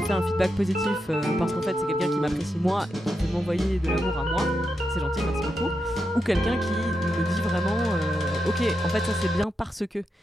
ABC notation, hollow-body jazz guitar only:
X:1
M:4/4
L:1/8
Q:"Swing" 1/4=152
K:Fmix
V:1 name="Hollow-body jazz guitar"
z6 [F,A,EG] z | z8 | z3 [F,B,C] z2 [F,B,C] z | z2 [_F,B,_D]3 z3 |
[F,A,EG]8- | [F,A,EG]8 |]